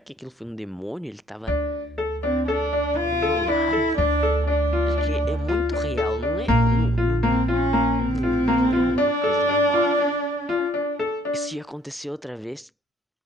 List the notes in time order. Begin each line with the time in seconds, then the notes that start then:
1.47 D2 D4
1.98 A4
2.22 C4 D4
2.47 D4 A4
2.73 D4
2.97 F4
3.22 A4
3.47 D4 E4
3.73 A4
3.97 D2 D4
4.23 A4
4.47 D4
4.73 F4
4.98 D4
5.48 F4
5.73 D4
5.97 A4
6.23 D4
6.48 A#1 A#3
6.98 F4
7.23 A#3 C4
7.48 C#4 F4
7.73 A#3
7.99 C4
8.23 F4
8.48 A#3
8.73 F4
8.97 D4
9.24 A4
9.49 D4
9.74 F4
9.98 D4
10.49 F4
10.74 D4
10.99 A4
11.25 D4